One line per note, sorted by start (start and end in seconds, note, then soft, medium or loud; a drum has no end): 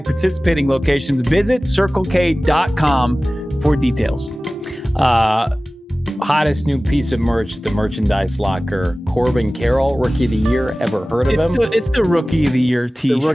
0.00 0.46 G#3 soft
0.00 0.47 D4 medium
0.00 0.46 G4 medium
0.00 0.11 G#4 medium
0.05 0.45 D#2 medium
0.05 1.61 C5 medium
0.05 closed hi-hat medium
0.30 closed hi-hat soft
0.44 1.02 D2 medium
0.44 1.21 F3 medium
0.44 1.21 C4 soft
0.44 1.22 E4 medium
0.44 kick medium
0.44 closed hi-hat medium
0.70 closed hi-hat soft
0.83 kick medium
0.83 closed hi-hat medium
1.09 muted fingered electric bass stroke soft
1.09 cross-stick soft
1.09 closed hi-hat soft
1.24 1.47 G#1 medium
1.24 2.01 F#3 soft
1.24 2.01 A#3 soft
1.24 2.02 C4 soft
1.24 cross-stick loud
1.24 closed hi-hat medium
1.50 muted fingered electric bass stroke soft
1.50 closed hi-hat soft
1.63 2.00 C2 medium
1.63 kick medium
1.63 closed hi-hat medium
1.88 closed hi-hat soft
2.04 2.42 G1 medium
2.04 2.81 F3 soft
2.04 2.82 C4 medium
2.04 2.81 A4 soft
2.04 closed hi-hat medium
2.43 3.21 A#4 loud
2.43 kick medium
2.43 closed hi-hat medium
2.67 2.82 A1 medium
2.67 kick medium
2.67 closed hi-hat soft
2.85 3.21 C#2 medium
2.85 3.42 F3 medium
2.85 3.42 A#3 medium
2.85 3.42 D#4 medium
2.85 cross-stick medium
2.85 closed hi-hat medium
3.22 3.66 G#4 medium
3.22 kick medium
3.22 closed hi-hat medium
3.50 3.64 C#2 medium
3.50 closed hi-hat soft
3.65 4.22 C2 medium
3.65 4.81 D3 soft
3.65 4.82 A3 soft
3.65 4.82 D4 medium
3.65 4.06 G4 loud
3.65 kick medium
3.65 closed hi-hat medium
3.90 closed hi-hat soft
4.03 4.40 E4 medium
4.03 kick medium
4.03 closed hi-hat medium
4.28 muted fingered electric bass stroke soft
4.28 cross-stick soft
4.28 closed hi-hat soft
4.39 4.45 G4 medium
4.44 9.21 F4 medium
4.44 cross-stick loud
4.44 closed hi-hat medium
4.69 muted fingered electric bass stroke soft
4.69 closed hi-hat soft
4.85 5.21 F1 medium
4.85 kick medium
4.85 closed hi-hat medium
5.09 closed hi-hat soft
5.24 closed hi-hat medium
5.47 kick medium
5.66 muted fingered electric bass stroke soft
5.66 closed hi-hat medium
5.90 6.04 F1 medium
5.90 closed hi-hat soft
6.06 6.82 G3 medium
6.06 6.82 G#3 soft
6.06 6.82 D4 medium
6.06 cross-stick medium
6.06 closed hi-hat medium
6.45 6.81 D#2 medium
6.45 closed hi-hat medium
6.71 closed hi-hat soft
6.85 7.43 D2 medium
6.85 7.42 F3 medium
6.85 7.42 C4 soft
6.85 7.42 E4 medium
6.85 kick medium
6.85 closed hi-hat medium
7.10 cross-stick soft
7.10 closed hi-hat soft
7.23 kick medium
7.23 closed hi-hat soft
7.49 muted fingered electric bass stroke soft
7.49 cross-stick soft
7.49 closed hi-hat soft
7.65 7.87 G#1 medium
7.65 8.42 F#3 soft
7.65 8.42 A#3 soft
7.65 8.42 C4 soft
7.65 cross-stick loud
7.65 closed hi-hat medium
7.90 muted fingered electric bass stroke soft
7.90 closed hi-hat soft
8.03 8.48 C2 medium
8.03 kick medium
8.03 closed hi-hat medium
8.28 closed hi-hat soft
8.44 8.82 G1 medium
8.44 9.22 F3 soft
8.44 9.22 A3 soft
8.44 9.22 C4 medium
8.44 closed hi-hat medium
8.70 closed hi-hat soft
8.83 kick medium
8.83 closed hi-hat medium
9.07 9.22 A1 medium
9.07 kick medium
9.07 closed hi-hat soft
9.25 9.47 C#2 medium
9.25 9.81 F3 medium
9.25 9.82 A#3 soft
9.25 9.82 D#4 medium
9.25 cross-stick medium
9.25 closed hi-hat medium
9.49 closed hi-hat soft
9.62 9.99 C#2 medium
9.62 kick medium
9.62 open hi-hat soft
9.89 closed hi-hat soft
10.04 10.62 C2 loud
10.04 11.21 E3 medium
10.04 11.21 B3 medium
10.04 11.22 D4 medium
10.04 kick medium
10.04 closed hi-hat medium
10.04 crash medium
10.04 muted conga soft
10.04 low conga medium
10.29 closed hi-hat soft
10.42 11.27 D5 medium
10.42 kick medium
10.42 closed hi-hat medium
10.68 muted fingered electric bass stroke soft
10.68 snare soft
10.68 closed hi-hat soft
10.68 high conga medium
10.84 finger snap loud
10.84 snare loud
10.84 closed hi-hat medium
11.09 muted fingered electric bass stroke soft
11.09 closed hi-hat soft
11.09 high conga medium
11.22 11.59 G1 medium
11.22 11.66 C5 loud
11.22 kick medium
11.22 closed hi-hat medium
11.22 muted conga soft
11.22 low conga medium
11.47 closed hi-hat soft
11.64 12.69 G4 medium
11.64 closed hi-hat medium
11.64 muted conga soft
11.64 high conga medium
11.86 kick medium
12.04 12.41 E3 soft
12.04 12.41 B3 medium
12.04 12.42 D4 medium
12.04 muted fingered electric bass stroke soft
12.04 closed hi-hat medium
12.04 high conga medium
12.28 12.44 G1 loud
12.28 closed hi-hat soft
12.45 finger snap medium
12.45 snare loud
12.45 closed hi-hat medium
12.45 muted conga soft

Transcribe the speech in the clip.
Participating locations. Visit circlek.com for details. Uh, hottest new piece of merch at the merchandise locker. Corbin Carroll, rookie of the year. Ever heard of It's him? the, it's the rookie of the year t-shirt.